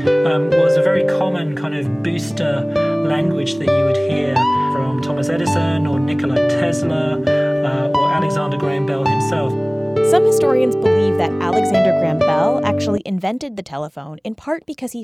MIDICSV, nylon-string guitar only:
0, 0, Header, 1, 2, 480
1, 0, Start_track
1, 0, Key_signature, 1, "major"
1, 0, Tempo, 899550
1, 17, Time_signature, 4, 2, 24, 8
1, 6925, End_track
2, 0, Start_track
2, 0, Title_t, "Nylon-string guitar"
2, 0, Program_c, 0, 24
2, 37, Note_on_c, 0, 71, 84
2, 274, Note_off_c, 0, 71, 0
2, 277, Note_on_c, 0, 72, 68
2, 726, Note_off_c, 0, 72, 0
2, 1470, Note_on_c, 0, 74, 78
2, 1929, Note_off_c, 0, 74, 0
2, 1961, Note_on_c, 0, 74, 84
2, 2325, Note_off_c, 0, 74, 0
2, 2327, Note_on_c, 0, 83, 92
2, 2917, Note_off_c, 0, 83, 0
2, 2919, Note_on_c, 0, 81, 88
2, 3374, Note_off_c, 0, 81, 0
2, 3395, Note_on_c, 0, 74, 82
2, 3873, Note_off_c, 0, 74, 0
2, 3879, Note_on_c, 0, 74, 89
2, 4240, Note_on_c, 0, 83, 90
2, 4245, Note_off_c, 0, 74, 0
2, 4831, Note_off_c, 0, 83, 0
2, 4833, Note_on_c, 0, 81, 87
2, 5288, Note_off_c, 0, 81, 0
2, 5317, Note_on_c, 0, 69, 77
2, 5769, Note_off_c, 0, 69, 0
2, 5793, Note_on_c, 0, 69, 84
2, 6151, Note_on_c, 0, 78, 90
2, 6158, Note_off_c, 0, 69, 0
2, 6258, Note_off_c, 0, 78, 0
2, 6266, Note_on_c, 0, 76, 85
2, 6510, Note_off_c, 0, 76, 0
2, 6515, Note_on_c, 0, 74, 90
2, 6925, Note_off_c, 0, 74, 0
2, 6925, End_track
0, 0, End_of_file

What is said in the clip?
um, was a very common kind of booster language that you would hear from Thomas Edison or Nikola Tesla uh, or Alexander Graham Bell himself. Some historians believe that Alexander Graham Bell actually invented the telephone in part because he